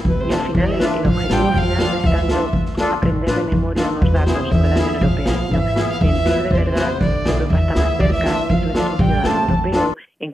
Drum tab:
SD |--o---o---o-o-o-|-oo--oo---o---o-|-oo-ooo---o---o-|-oo---o-o-o---o-|
BD |o---o---o---o---|o---o---o---o---|o---o---o---o---|o---o---o---o---|

SD |-oo---o---o---o-|
BD |o---o---o---o---|